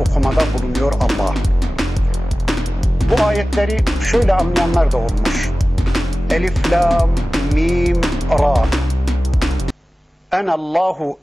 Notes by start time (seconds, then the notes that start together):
Already playing: F1
0.06 kick, closed hi-hat
0.23 G#1, kick, snare, closed hi-hat
0.32 snare
0.41 snare, closed hi-hat
0.58 closed hi-hat
0.75 G#1, snare, closed hi-hat
0.93 closed hi-hat
1.01 kick, snare, closed hi-hat
1.10 G1, snare, closed hi-hat
1.19 closed hi-hat
1.27 closed hi-hat
1.36 snare
1.45 F1, kick, closed hi-hat
1.62 snare, closed hi-hat
1.79 F1, snare, closed hi-hat
1.97 kick, closed hi-hat
2.14 closed hi-hat
2.31 kick, closed hi-hat
2.39 E1, closed hi-hat
2.49 snare, closed hi-hat
2.57 snare, closed hi-hat
2.66 F1, closed hi-hat
2.83 kick, closed hi-hat
3.01 C2, kick, snare, closed hi-hat
3.09 snare
3.18 snare, closed hi-hat
3.35 closed hi-hat
3.53 snare, closed hi-hat
3.70 closed hi-hat
3.79 kick, closed hi-hat
3.87 C2, snare, closed hi-hat
3.96 closed hi-hat
4.05 F1, closed hi-hat
4.13 snare
4.22 F1, kick, closed hi-hat
4.39 snare, closed hi-hat
4.57 F1, snare, closed hi-hat
4.74 kick, closed hi-hat
4.91 closed hi-hat
5.09 kick, closed hi-hat
5.17 closed hi-hat
5.26 snare, closed hi-hat
5.35 snare, closed hi-hat
5.43 F1, closed hi-hat
5.61 kick, closed hi-hat
5.78 F1, kick, snare, closed hi-hat
5.87 snare
5.95 snare, closed hi-hat
6.13 closed hi-hat
6.30 snare, closed hi-hat
6.47 closed hi-hat
6.56 kick, snare, closed hi-hat
6.65 G#1, snare, closed hi-hat
6.73 closed hi-hat
6.82 D#1, closed hi-hat
6.91 snare
6.99 F1, kick, closed hi-hat
7.17 snare, closed hi-hat
7.34 F1, snare, closed hi-hat
7.51 kick, closed hi-hat
7.69 closed hi-hat
7.86 kick, closed hi-hat
7.95 closed hi-hat
8.04 snare, closed hi-hat
8.12 snare, closed hi-hat
8.21 F1, closed hi-hat
8.38 kick, closed hi-hat
8.55 C2, kick, snare, closed hi-hat
8.64 snare
8.73 snare, closed hi-hat
8.90 closed hi-hat
9.08 snare, closed hi-hat
9.25 closed hi-hat
9.34 kick, closed hi-hat
9.42 C2, snare, closed hi-hat
9.51 closed hi-hat
9.60 F1, closed hi-hat